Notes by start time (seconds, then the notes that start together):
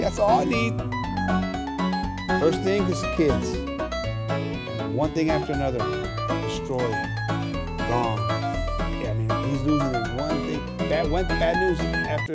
Already playing: E5
0.02 E1 E2
0.17 C5
0.28 B1 E3 B3 E4 F#4
0.53 A1 B2 D5
0.78 G#1 E2 B3 E4
0.92 B5
1.03 F#1 F#2 A5
1.17 G#5
1.28 F#3 A3 C#4 F#4 F#5
1.42 E5
1.53 C#2 C#3 F#5
1.67 A5
1.78 F#3 A3 C#4 F#4 B5
1.93 G#5
2.03 F#1 F#2 A5
2.18 B5
2.28 F#1 F#3 A3 C#4 F#4 G#5
2.42 C#4 F#4 E5
2.52 G#1 C#3 F#5
2.66 E5
2.78 A1 F#3 A3 C#4 F#4 C#5
2.92 D5
3.03 B1 B2 D#5
3.17 C#5
3.28 D#2 F#3 B3 D#4 F#4 B4
3.42 D#4 F#4 A4
3.53 C#2 C#3 B4
3.67 C#5
3.78 B1 B2 B3 D#4 F#4 D#5
3.92 E5
4.03 A1 A2 C#5
4.28 E3 A3 C#4 E4 G#4
4.42 A4
4.53 E2 B2 B4
4.67 C#5
4.79 C#3 A3 C#4 E4 A4
5.03 D2 D3
5.28 D2 D3 A3 D4 F#4 G#5
5.42 D4 F#4 F5
5.53 C#2 A2 F#5
5.68 A4
5.78 B1 D3 A3 D4 F#4 D5
5.93 F#5
6.04 A1 A2 E5
6.17 D5
6.28 E3 A3 C#4 E4 B4
6.42 A4
6.54 E1 E2
6.79 E3 A3 C#4 E4 B5
6.92 G#5
7.03 A1 A2 A5
7.17 G#5
7.28 E3 A3 C#4 E4 F#5
7.42 D5
7.53 E1 E2 C#5
7.67 A4
7.78 E3 A3 C#4 E4 G#4
7.92 B4
8.03 A1 A2 C#5
8.17 D5
8.29 E3 A3 C#4 E4 E5
8.42 F5
8.54 E1 E2 E5
8.67 D5
8.78 E3 A3 C#4 E4 C#5
8.93 C#5
9.03 A1 A2
9.29 E3 A3 C#4 E4 D5
9.43 C5
9.54 E1 G#2 C#5
9.68 D5
9.80 F#2 A3 C#4 E4 E5
9.94 F5
10.04 E1 E2 F#5
10.18 E5
10.29 E3 G#3 B3 E4 D5
10.43 C#5
10.54 B1 B2 B4
10.67 C5
10.79 E3 G#3 B3 E4 C#5
10.93 D5
11.04 E1 E2 E5
11.18 F#5
11.29 E3 G#3 B3 E4 G#5
11.42 B3 E4 A5
11.54 B1 B2 G#5
11.68 B4
11.79 E3 G#3 B3 E4 E5
11.93 G#5
12.04 A1 A2 A5
12.18 B5